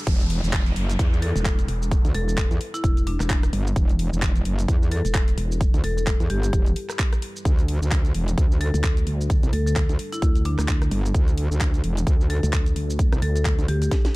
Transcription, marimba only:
1.22 1.35 A4 medium
2.15 2.23 A4 medium
2.28 2.34 A4 medium
2.74 3.05 E4 loud
3.07 3.53 D4 medium
4.92 5.04 A4 medium
5.84 5.92 A4 medium
5.97 6.03 A4 medium
6.30 6.39 G4 medium
6.43 6.50 G4 medium
8.61 8.74 A4 loud
9.53 9.62 A4 medium
9.66 9.73 A4 medium
10.13 10.43 E4 medium
10.45 10.92 D4 medium
12.30 12.43 A4 loud
13.22 13.31 A4 medium
13.36 13.42 A4 medium
13.68 13.77 G4 medium
13.82 13.88 G4 medium

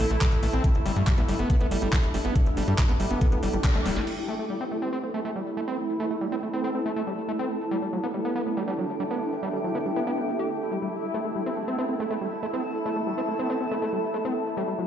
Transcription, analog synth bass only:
0.11 0.16 A1 medium
0.32 0.38 A1 medium
0.43 0.49 A1 loud
0.53 0.59 A1 medium
0.75 0.81 G1 medium
0.86 0.91 G1 loud
0.96 1.02 G2 medium
1.18 1.24 A1 medium
1.28 1.34 G1 loud
1.39 1.45 G1 medium
1.61 1.66 G1 medium
1.71 1.77 G1 loud
1.82 1.88 G1 loud
2.03 2.09 G1 medium
2.14 2.20 G1 loud
2.25 2.31 G1 medium
2.46 2.52 G1 medium
2.57 2.63 G1 loud
2.68 2.74 G2 medium
2.89 2.95 A1 medium
3.00 3.06 G1 loud
3.11 3.16 G1 medium
3.32 3.38 G1 medium
3.43 3.49 G1 loud
3.53 3.59 G1 medium
3.75 3.81 G1 medium
3.86 3.91 D1 loud
3.96 4.02 G1 loud

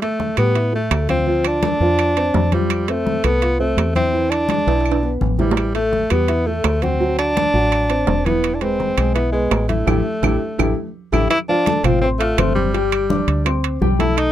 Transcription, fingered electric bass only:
0.38 0.88 A2 medium
0.91 1.75 D2 medium
1.80 2.31 F2 medium
2.35 3.19 F2 medium
3.24 3.74 C2 medium
3.77 4.61 E2 medium
4.67 5.17 B1 medium
5.21 6.05 A1 medium
6.11 6.61 E2 medium
6.65 7.49 D2 medium
7.54 8.04 A1 medium
8.08 8.92 E1 medium
8.98 9.48 B1 medium
9.52 9.85 A1 medium
9.87 10.01 A1 loud
10.23 10.36 A1 loud
10.59 10.73 A1 medium
11.13 11.26 A1 medium
11.84 12.34 A1 medium
12.38 13.22 G1 medium
13.27 13.78 D2 medium
13.82 14.31 B1 medium

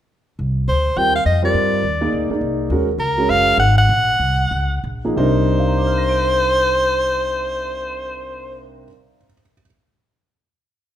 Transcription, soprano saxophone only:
0.69 0.99 C5 medium
0.98 1.15 G5 medium
1.15 1.25 F5 medium
1.26 1.43 D#5 medium
1.45 2.27 D5 medium
3.00 3.32 A#4 medium
3.30 3.59 F5 loud
3.59 3.76 F#5 medium
3.78 4.81 F#5 medium
5.18 8.66 C5 medium

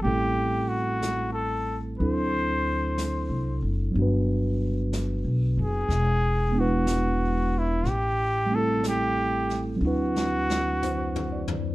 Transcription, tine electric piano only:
0.02 1.99 G3 soft
0.02 1.99 A3 soft
0.02 1.99 C4 soft
0.06 2.00 E4 soft
0.06 2.00 A4 soft
2.00 3.90 F#3 soft
2.00 3.95 C4 soft
2.00 3.95 D4 soft
2.00 3.96 E4 soft
2.00 3.96 A4 soft
3.91 5.88 F#3 soft
3.91 5.89 B3 soft
3.96 5.90 D4 soft
3.96 5.92 F#4 soft
4.02 5.93 B4 medium
6.49 7.82 G#3 soft
6.49 7.83 B3 soft
6.55 7.85 D4 soft
6.55 7.86 E4 soft
6.61 7.88 B4 medium
8.46 9.79 G3 medium
8.46 9.80 A3 soft
8.52 9.77 C4 soft
8.52 9.84 E4 soft
8.58 9.85 A4 medium
9.76 11.74 F#3 soft
9.76 11.74 C4 soft
9.82 11.74 D4 soft
9.82 11.74 E4 soft
9.87 11.74 B4 medium
10.83 11.62 C5 soft
11.32 11.74 D5 soft

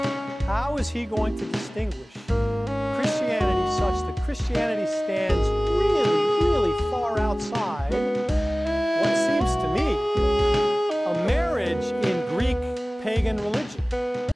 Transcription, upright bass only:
0.40 0.71 G#1 medium
0.79 1.09 D#2 loud
2.29 2.89 G#1 loud
3.41 3.71 F#1 medium
3.79 4.08 D#2 loud
5.30 5.89 G#1 medium
6.41 6.71 F#1 medium
6.79 7.09 D#2 medium
8.29 8.78 C#2 loud
9.41 9.71 B1 medium
10.17 10.47 C#2 medium
11.29 11.77 E2 medium
12.41 12.71 D2 medium
13.17 13.46 E2 medium

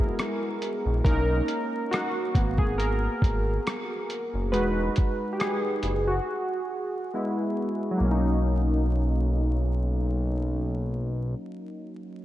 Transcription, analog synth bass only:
0.00 0.11 F#1 medium
0.86 1.02 A#1 medium
1.05 1.41 B1 loud
2.35 3.09 G#1 medium
3.22 3.59 G#1 medium
4.33 4.54 F#1 medium
4.53 4.89 E1 loud
5.83 6.20 F#1 medium
8.00 11.35 B1 medium

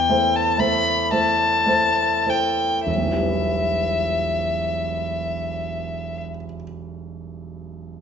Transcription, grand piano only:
0.00 2.91 E2 soft
0.09 0.55 A3 soft
0.09 0.55 E4 soft
0.09 0.55 C5 soft
0.58 1.07 A3 soft
0.58 1.07 E4 soft
0.58 1.07 C5 soft
1.12 1.63 A3 soft
1.12 1.63 E4 soft
1.12 1.63 C5 soft
1.66 2.22 A3 soft
1.66 2.23 E4 soft
1.66 2.23 C5 soft
2.26 2.83 A3 soft
2.26 2.83 E4 soft
2.26 2.83 C5 soft
2.87 6.19 E1 soft
2.96 6.28 B1 soft
3.04 6.36 E3 soft
3.13 6.45 G3 soft
3.22 6.54 B3 soft
3.31 6.63 E4 soft

